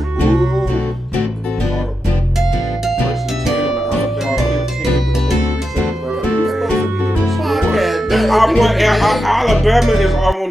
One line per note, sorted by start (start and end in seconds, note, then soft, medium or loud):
0.00 0.18 D2 medium
0.00 0.96 F#4 medium
0.19 0.64 C2 medium
0.19 0.31 D3 medium
0.19 0.31 A3 medium
0.19 0.31 C4 medium
0.19 0.31 F#4 medium
0.19 0.31 A4 medium
0.65 1.11 B1 medium
0.65 0.89 D3 medium
0.65 0.89 A3 medium
0.65 0.89 C4 medium
0.69 0.90 F#4 medium
0.69 0.89 A4 medium
1.12 1.57 A1 medium
1.12 1.24 D3 medium
1.12 1.24 A3 medium
1.12 1.25 C4 loud
1.12 1.25 F#4 loud
1.12 1.25 A4 loud
1.44 1.60 C4 soft
1.44 1.59 F#4 medium
1.44 1.59 A4 medium
1.58 2.03 G1 medium
1.58 1.81 D3 medium
1.58 1.81 F3 medium
1.58 1.81 B3 medium
1.58 1.81 D4 medium
1.58 1.81 G4 medium
2.05 2.50 F1 medium
2.05 2.17 D3 medium
2.05 2.17 F3 medium
2.05 2.18 B3 medium
2.05 2.18 D4 medium
2.05 2.18 G4 medium
2.36 2.79 F5 medium
2.51 2.96 A1 medium
2.51 2.74 D3 medium
2.51 2.74 F3 medium
2.51 2.74 B3 medium
2.51 2.74 D4 medium
2.51 2.74 G4 medium
2.83 3.26 F5 loud
2.98 3.43 B1 medium
2.98 3.10 D3 medium
2.98 3.11 F3 medium
2.98 3.10 B3 medium
2.98 3.11 D4 loud
2.98 3.11 G4 medium
3.28 3.45 B3 soft
3.28 3.44 D4 medium
3.28 3.44 G4 medium
3.28 3.44 E5 loud
3.45 3.90 G1 medium
3.45 3.67 D3 medium
3.45 3.67 F3 medium
3.45 3.67 B3 medium
3.45 3.67 D4 medium
3.45 3.67 G4 medium
3.45 4.20 D5 loud
3.91 4.36 A1 medium
3.91 4.03 D3 medium
3.91 4.04 F3 medium
3.91 4.03 B3 medium
3.91 4.04 D4 medium
3.91 4.04 G4 medium
4.21 4.38 C5 medium
4.37 4.82 B1 medium
4.37 4.60 D3 medium
4.37 4.60 F3 medium
4.37 4.60 B3 medium
4.37 4.60 D4 medium
4.37 4.60 G4 medium
4.37 4.68 D5 medium
4.68 4.84 C5 medium
4.84 5.29 C2 medium
4.84 4.97 D3 medium
4.84 4.97 F3 loud
4.84 4.97 B3 medium
4.84 4.97 D4 medium
4.84 4.97 G4 loud
4.84 5.12 B4 medium
5.14 5.30 B3 soft
5.14 5.30 D4 medium
5.14 5.30 G4 medium
5.14 5.32 B4 medium
5.30 5.75 D2 medium
5.30 5.52 D3 medium
5.30 5.52 A3 medium
5.30 5.53 C4 medium
5.30 5.53 F#4 medium
5.30 5.61 A4 loud
5.30 5.53 A4 medium
5.62 6.50 C5 medium
5.76 6.21 E2 loud
5.76 5.88 D3 medium
5.76 5.88 A3 medium
5.76 5.89 C4 medium
5.76 5.89 F#4 medium
5.76 5.89 A4 medium
6.08 6.26 G4 medium
6.23 6.68 F#2 medium
6.23 6.45 D3 medium
6.23 6.45 A3 medium
6.23 6.45 C4 medium
6.23 6.46 F#4 medium
6.23 6.45 A4 medium
6.23 6.70 A4 medium
6.69 7.15 G2 medium
6.69 6.81 D3 medium
6.69 6.82 A3 loud
6.69 6.81 C4 medium
6.69 7.17 F#4 medium
6.69 6.82 F#4 loud
6.69 6.82 A4 medium
6.99 7.16 C4 soft
6.99 7.15 F#4 medium
6.99 7.15 A4 medium
7.15 7.61 F#2 medium
7.15 7.37 C3 medium
7.15 7.38 E3 medium
7.15 7.38 F#3 medium
7.15 7.38 A3 medium
7.15 7.39 C4 medium
7.15 7.47 E4 medium
7.15 7.38 E4 medium
7.15 7.38 F#4 medium
7.15 7.39 A4 medium
7.46 8.39 A4 loud
7.61 8.07 E2 medium
7.61 7.74 C3 medium
7.61 7.74 E3 medium
7.61 7.74 F#3 medium
7.61 7.74 A3 medium
7.61 7.74 C4 medium
7.61 7.74 E4 medium
7.61 7.74 F#4 medium
7.61 7.75 A4 loud
8.08 8.54 B1 medium
8.08 8.32 B2 medium
8.08 8.32 G3 medium
8.08 8.32 A3 medium
8.08 8.32 D#4 medium
8.08 8.32 G4 medium
8.08 8.32 A4 medium
8.08 8.32 B4 medium
8.55 9.00 A1 medium
8.55 8.67 B2 medium
8.55 8.67 G3 medium
8.55 8.67 A3 medium
8.55 8.67 D#4 loud
8.55 8.67 G4 loud
8.55 8.68 A4 medium
8.55 8.68 B4 medium
8.85 9.01 A3 soft
8.85 9.01 D#4 soft
8.85 9.00 G4 medium
9.00 9.46 G1 medium
9.00 9.23 E3 medium
9.00 9.25 G3 medium
9.00 9.24 B3 medium
9.00 9.24 D4 medium
9.00 9.25 E4 medium
9.00 9.23 G4 medium
9.05 9.25 B4 medium
9.47 9.93 F1 medium
9.47 9.59 E3 medium
9.47 9.60 G3 medium
9.47 9.60 B3 medium
9.47 9.60 D4 medium
9.47 9.60 E4 medium
9.47 9.60 G4 medium
9.47 9.61 B4 medium
9.82 10.32 D5 medium
9.93 10.32 E1 medium
9.93 10.16 E3 medium
9.93 10.17 G3 medium
9.93 10.16 B3 medium
9.93 10.16 D4 medium
9.93 10.17 E4 medium
9.93 10.17 G4 medium
9.93 10.17 B4 medium